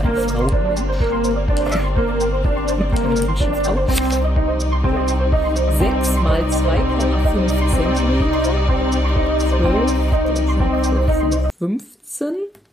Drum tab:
SH |-x-x-x-x|-x-x-x-x|-x-x-x-x|-x-x-x-x|
BD |o-o-o-o-|o-o-o-o-|o-o-o-o-|o-o-o-o-|

SH |-x-x-x-x|-x-x-x-x|
BD |o-o-o-o-|o-o-o-o-|